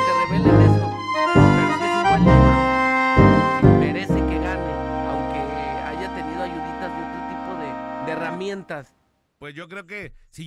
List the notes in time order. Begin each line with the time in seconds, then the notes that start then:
Already playing: C5 C6
0.02 A#5
0.24 F#1
0.30 F1
0.34 F#1
0.40 G1 A#5
0.45 G#1 G#2 F3 G#3 C4 F4 G#4 G#5
0.92 C6
1.14 D#4 D#5
1.26 F4 F5
1.35 G1 G2 D3 G3 B3 D4 G4 B5
1.69 D#4 D#5
1.80 F4 F5
2.04 A#1 G4 G5
2.09 A1
2.15 A#1
2.20 B1
2.26 C2 C3 D#3 A#3 C4 D#4 G4 C5 A#5
2.72 C6
2.94 A#5
3.16 G1 G2 D#3 A#3 C4 D#4 G4 C6
3.62 G1 G2 F3 G3 B3 D4 F4 G4 G5
4.09 C2 A#3 C4 D#4 A#4 G5